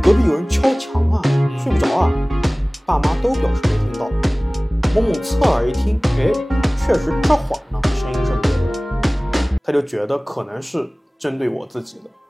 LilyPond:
<<
  \new Staff \with { instrumentName = "Analog polysynth" } { \time 4/4 \key des \lydian \tempo 4 = 100 <des' f' aes'>4. r8 <des' f' aes'>8 r16 <des' f' g'>8 <des' f' aes'>8 <des' f' aes'>16 | r4 <c' aes' bes'>8 <c' aes' bes'>8 <aes' bes'>4. r8 | <c' des' bes'>4. r8 <des' c'' des''>8 r16 <c' des' bes'>8 <c' des' bes'>8 <c' des' bes'>16 | r4 <aes f' g'>8 <aes f' g'>8 <aes f' bes'>4. r8 | }
  \new Staff \with { instrumentName = "Sub bass" } { \clef bass \time 4/4 \key des \lydian des,8 r16 des,16 r8 ees,8 des8 r16 des,16 r16 ees,16 ges,,16 g,,16 | aes,,8 r16 aes,,16 r8 bes,,8 aes,8 r16 aes,,16 r16 bes,,16 aes,,16 a,,16 | bes,,8 r16 bes,,16 r8 c,8 bes,8 r16 bes,,16 r16 c,16 ees,,16 e,,16 | f,,8 r16 f,,16 r8 g,,8 f,8 r16 f,,16 r16 g,,16 b,,16 c,16 | }
  \new DrumStaff \with { instrumentName = "Drums" } \drummode { \time 4/4 sn4 sn4 sn4 sn4 | <hh bd sn>8 hh8 <hh bd sn>8 hh8 <hh bd sn>8 hh8 <hh bd sn>8 hh8 | <hh bd sn>8 hh8 <hh bd sn>8 hh8 <hh bd sn>8 hh8 <hh bd sn>8 hh8 | <hh bd sn>8 hh8 <hh bd sn>8 hh8 <hh bd sn>8 hh8 <hh bd sn>8 <hh sn>8 | }
>>